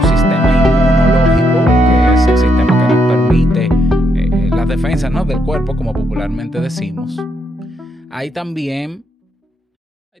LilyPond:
<<
  \new Staff \with { instrumentName = "Soft synth lead" } { \time 4/4 \key e \minor \tempo 4 = 147 e''1 | fis''4. b'8 r2 | r1 | r1 |
r1 | r1 | }
  \new Staff \with { instrumentName = "Accordion" } { \time 4/4 \key e \minor <g' b' e''>1 | <fis' b' dis''>1 | r1 | r1 |
r1 | r1 | }
  \new Staff \with { instrumentName = "Tine electric piano" } { \time 4/4 \key e \minor e4 b2 e'4 | b4 dis'2 fis'4 | e4 b2 e'4 | d4 c'2 d'4 |
e4 b2 e'4 | b4 dis'2 fis'4 | }
  \new Staff \with { instrumentName = "Synth pluck" } { \time 4/4 \key e \minor e8 g8 b8 g'4 g8 e'4 | b,8 fis8 b8 fis'4 fis8 dis'4 | e8 g8 b8 g'4 g8 e'4 | d8 a8 c'8 fis'4 a8 d'4 |
e8 g8 b8 g'4 g8 e'4 | b,8 fis8 b8 fis'4 fis8 dis'4 | }
  \new Staff \with { instrumentName = "808-style bass" } { \clef bass \time 4/4 \key e \minor e,,8 r8 e,,8 e,,4.~ e,,16 b,8. | b,,2~ b,,8 b,4. | e,,8 r8 e,,8 e,,2~ e,,8 | d,,2~ d,,8 d,,8 c,,16 d,,16 r8 |
r1 | r1 | }
>>